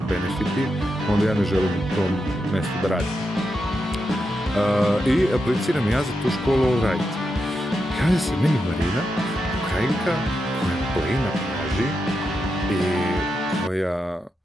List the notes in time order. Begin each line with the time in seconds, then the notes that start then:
0.08 G1 G2 D3 G3, kick, open hi-hat
0.27 G1 G2 D3 B3 B4
0.37 kick
0.44 G1 G2 D3 G3, snare, open hi-hat
0.62 G1 G2 D3
0.81 G1 G2 D3 D4 D5, kick, open hi-hat
0.99 G1 G2 D3 G3 B3 B4
1.09 kick
1.17 G1 G2 D3, snare, open hi-hat
1.35 B1 G2 D3
1.53 G1 G2 D3 G3, kick, open hi-hat
1.71 G1 G2 D3
1.82 kick
1.89 G1 G2 D3 G3, snare, open hi-hat
2.07 G1 G2 D3
2.26 G1 G2 D3, kick, snare
2.44 G1 G2 D3, snare
2.63 C2 C3 G3 C4, snare
2.81 C2 C3 G3, snare
2.99 A1 A2 E3 A3, kick, crash
3.19 A1
3.35 A1 A2 E3 G3 A3 G4, snare, open hi-hat
3.54 A1 A2 E3 F#3 A3 F#4, kick
3.64 kick
3.72 A1 A2 E3 A3, kick, open hi-hat
3.92 A2, kick
4.08 E2 A2 E3 A3 E4, snare, open hi-hat
4.26 B1 A2 E3 A3 E4
4.45 C2 C3 G3 C4 C5, kick, open hi-hat
4.64 C2
4.81 C2 C3 G3 C4, snare, open hi-hat
4.99 C2 C3 G3 C4, kick
5.09 kick
5.17 C2 C3 G3 C4, kick, open hi-hat
5.36 C3, kick
5.53 G2 C3 G3 C4, snare, open hi-hat
5.72 G1 C3 G3 C4
5.88 G1 G2 D3 G3, kick, crash
6.09 G1
6.25 G1 G2 D3 G3 G4, snare, open hi-hat
6.43 G1 G2 D3 F#3 G3 F#4, kick
6.55 kick
6.62 G1 G2 D3 G3, kick, open hi-hat
6.82 G2, kick
6.99 D2 G2 D3 E3 G3 E4, snare, open hi-hat
7.16 D2 G2 D3 G3 D4 D5
7.34 D2 D3 A3 D4, kick, open hi-hat
7.54 D2
7.70 D2 D3 F#3 A3 D4 F#4, snare, open hi-hat
7.88 D2 D3 F#3 A3 D4 F#4, kick
7.92 D3
7.99 kick
8.06 D2 D3 A3 D4, kick, open hi-hat
8.27 D3, kick
8.44 A2 D3 A3 D4, snare, open hi-hat
8.61 A1 D3 A3 D4
8.81 A1 A2 E3 A3, kick, crash
8.99 A1
9.16 A1 A2 E3 G3 A3 G4, snare, open hi-hat
9.36 A1 A2 E3 F#3 A3 F#4, kick
9.45 kick
9.53 A1 A2 E3 A3, kick, open hi-hat
9.72 A2, kick
9.89 E2 A2 E3 A3 E4, snare, open hi-hat
10.06 B1 A2 E3 A3 E4
10.23 C2 C3 G3 C4 C5, kick, open hi-hat
10.27 C4
10.45 C2
10.62 C2 C3 G3 C4, snare, open hi-hat
10.80 C2 C3 G3 C4, kick
10.90 kick
10.98 C2 C3 G3 C4, kick, open hi-hat
11.16 C3, kick
11.34 G2 C3 G3 C4, snare, open hi-hat
11.54 G1 C3 G3 C4
11.70 G1 G2 D3 G3, kick, crash
11.90 G1
12.07 G1 G2 D3 G3 G4, snare, open hi-hat
12.23 G1 G2 D3 F#3 G3 F#4, kick
12.35 kick
12.43 G1 G2 D3 G3, kick, open hi-hat
12.62 G2, kick
12.69 G3 G4
12.79 D2 G2 D3 G3, snare, open hi-hat
12.96 D2 G2 D3 G3 A3 A4
13.16 D2 D3 A3 D4, kick, open hi-hat
13.35 D2
13.52 D2 D3 A3 D4, snare, open hi-hat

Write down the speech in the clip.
benefiti, onda ja ne želim u tom mestu da radim. Uh, I apliciram ja za tu školu All Right. Javlja se meni Marina, Ukrajinka, koja bleji na plaži i koja